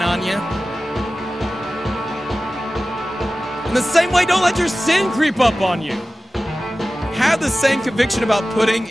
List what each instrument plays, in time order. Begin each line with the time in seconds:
0.06 picked electric bass G1, overdriven electric guitar A2 E3 A3 C#4 E4 A4, kick, snare, ride
0.28 picked electric bass A1, overdriven electric guitar A2 E3 A3 C#4 E4 A4, ride, tambourine
0.50 picked electric bass C#2, overdriven electric guitar A2 E3 A3 C#4, kick, snare, ride, tambourine
0.54 overdriven electric guitar E4 A4
0.72 picked electric bass D2, overdriven electric guitar D3 A3 D4, ride, tambourine
0.77 overdriven electric guitar F#4 A4
0.95 picked electric bass D2, overdriven electric guitar D3 A3 D4 F#4 A4, kick, snare, ride, tambourine
1.18 picked electric bass D2, overdriven electric guitar D3 A3 D4 F#4 A4, ride
1.40 picked electric bass A2, overdriven electric guitar D3 A3 D4 F#4 A4, kick, snare, ride, tambourine
1.63 picked electric bass D2, overdriven electric guitar D3 A3 D4 F#4, ride, tambourine
1.67 overdriven electric guitar A4
1.85 picked electric bass D2, overdriven electric guitar D3 A3 D4 F#4 A4, kick, snare, ride
2.08 picked electric bass D2, overdriven electric guitar D3 A3 D4 F#4 A4, ride, tambourine
2.30 picked electric bass D2, overdriven electric guitar D3 A3 D4 F#4 A4, kick, snare, ride, tambourine
2.53 picked electric bass D2, overdriven electric guitar D3 A3 D4 F#4 A4, ride, tambourine
2.75 picked electric bass D2, overdriven electric guitar D3 A3 D4 F#4 A4, kick, snare, ride, tambourine
2.97 picked electric bass D2, overdriven electric guitar D3 A3 D4 F#4 A4, ride, tambourine
3.20 picked electric bass D2, overdriven electric guitar D3 A3 D4 F#4 A4, kick, snare, ride, tambourine
3.42 picked electric bass D2, overdriven electric guitar D3 A3 D4 F#4 A4, ride
3.65 picked electric bass B1, overdriven electric guitar D3 A3 D4 F#4 A4, kick, snare, ride
3.87 picked electric bass D2, overdriven electric guitar D3 A3 D4 F#4 A4, ride, tambourine
4.10 picked electric bass A2, overdriven electric guitar D3 A3 D4 F#4 A4, kick, snare, tambourine
4.32 picked electric bass G1, overdriven electric guitar D3 A3 D4 F#4 A4, snare, tambourine
4.44 snare
4.55 picked electric bass A1, overdriven electric guitar A2 A3, kick, snare, crash
4.78 tambourine
4.99 snare, open hi-hat, tambourine
5.13 muted picked electric bass stroke, muted overdriven electric guitar stroke
5.22 muted overdriven electric guitar stroke, muted picked electric bass stroke, tambourine
5.35 picked electric bass A1, overdriven electric guitar A2
5.44 picked electric bass G1, overdriven electric guitar G2 G3, kick, snare, open hi-hat, tambourine
5.67 picked electric bass A1, overdriven electric guitar A2, tambourine
5.89 snare, open hi-hat, tambourine
6.13 tambourine
6.34 kick, snare, open hi-hat
6.45 picked electric bass D#2, overdriven electric guitar D#3 D#4, kick
6.58 picked electric bass A1, overdriven electric guitar A2 A3
6.68 picked electric bass A1, overdriven electric guitar A2
6.79 picked electric bass D2, overdriven electric guitar D3 D4, snare, open hi-hat, tambourine
7.02 picked electric bass A1, overdriven electric guitar A2 A3, kick
7.13 picked electric bass A1, overdriven electric guitar A2
7.24 picked electric bass A1, overdriven electric guitar A2, snare, open hi-hat, tambourine
7.36 picked electric bass A1, overdriven electric guitar A2
7.47 picked electric bass A2, overdriven electric guitar A3 A4, kick, tambourine
7.68 snare, open hi-hat, tambourine
7.81 picked electric bass A1, overdriven electric guitar A2
7.92 picked electric bass A1, overdriven electric guitar A2
8.03 picked electric bass G2, overdriven electric guitar G3 G4, kick
8.13 picked electric bass A1, overdriven electric guitar A2 A3, kick, snare, open hi-hat
8.38 tambourine
8.59 snare, open hi-hat, tambourine
8.71 muted overdriven electric guitar stroke, muted picked electric bass stroke
8.81 muted overdriven electric guitar stroke, muted picked electric bass stroke, tambourine